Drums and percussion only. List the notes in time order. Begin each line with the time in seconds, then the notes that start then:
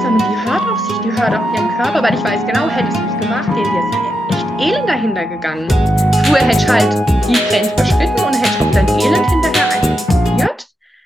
5.70 kick, open hi-hat, cabasa
5.86 cabasa
5.98 cabasa
6.13 open hi-hat, cabasa
6.25 clap, open hi-hat, cabasa
6.41 cabasa
6.53 open hi-hat, cabasa
6.68 open hi-hat, cabasa
6.80 open hi-hat, cabasa
6.96 cabasa
7.08 kick, cabasa
7.23 open hi-hat, cabasa
7.35 clap, open hi-hat, cabasa
7.50 open hi-hat, cabasa
7.64 cabasa
7.78 open hi-hat, cabasa
7.90 kick, open hi-hat, cabasa
8.06 cabasa
8.18 cabasa
8.33 open hi-hat, cabasa
8.45 clap, open hi-hat, cabasa
8.61 cabasa
8.73 kick, open hi-hat, cabasa
8.88 open hi-hat, cabasa
9.00 open hi-hat, cabasa
9.16 cabasa
9.28 kick, cabasa
9.43 open hi-hat, cabasa
9.55 clap, open hi-hat, cabasa
9.71 open hi-hat, cabasa
9.84 cabasa
9.98 open hi-hat, cabasa
10.10 kick, open hi-hat, cabasa
10.26 cabasa
10.39 cabasa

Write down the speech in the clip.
sondern die hört auf sich, die hört auf ihren Körper, weil ich weiß genau, hättest du es gemacht, dir wäre es echt elend dahinter gegangen. Früher hätte ich halt die Grenze überschritten und hättest auch dein Elend hinterher einfach ignoriert.